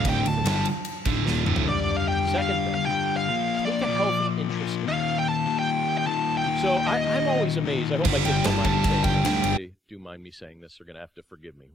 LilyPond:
<<
  \new Staff \with { instrumentName = "Lead electric guitar" } { \time 4/4 \key g \minor \tempo 4 = 150 g''8 a''4 r2 r8 | d''8. f''16 g''8. f''4 f''16 g''8. f''16~ | f''8. f''16 d''4. r4. | f''8. g''16 a''8. g''4 g''16 a''8. g''16~ |
g''8. g''16 ees''4. r4. | r8 g''8 a''8 a''4 g''4. | }
  \new Staff \with { instrumentName = "Overdriven electric guitar" } { \clef bass \time 4/4 \key g \minor <d, a, d>8 <d, a,>8 <g, d g>8 r4 <d, a, d>8 <ees, bes, ees>8 <d, a, d>8 | <g, d g>4. <g, d g>4. <g, d g>4 | <bes, f bes>4. <bes, f bes>4. <bes, f bes>4 | <ees, bes, ees>4. <ees, bes, ees>4. <ees, bes, ees>4 |
<ees, bes, ees>4. <ees, bes, ees>4. <ees, bes, ees>4 | <g, d g>4. <g, d g>4. <g, d g>4 | }
  \new Staff \with { instrumentName = "Overdriven electric guitar" } { \clef bass \time 4/4 \key g \minor <d, a, d>8 <d, a,>8 <g, d g>8 r4 <d, a, d>8 <ees, bes, ees>8 <d, a, d>8 | r1 | r1 | r1 |
r1 | <g, d g>4. <g, d g>4. <g, d g>4 | }
  \new Staff \with { instrumentName = "Picked electric bass" } { \clef bass \time 4/4 \key g \minor d,,8 d,,8 g,,8 r4 d,,8 ees,,8 d,,8 | r1 | r1 | r1 |
r1 | g,,8 g,,8 g,,8 g,,8 g,,8 g,,8 d,8 g,,8 | }
  \new DrumStaff \with { instrumentName = "Drums" } \drummode { \time 4/4 <bd cymr>8 cymr8 <cymr sn>8 cymr8 cymr8 <bd cymr>8 sn8 toml16 tomfh16 | r4 r4 r4 r4 | r4 r4 r4 r4 | r4 r4 r4 r4 |
r4 r4 r4 r4 | <cymc bd>8 cymr8 <cymr sn>8 <bd cymr>8 <bd cymr>8 <bd cymr>8 <cymr sn>8 cymr8 | }
>>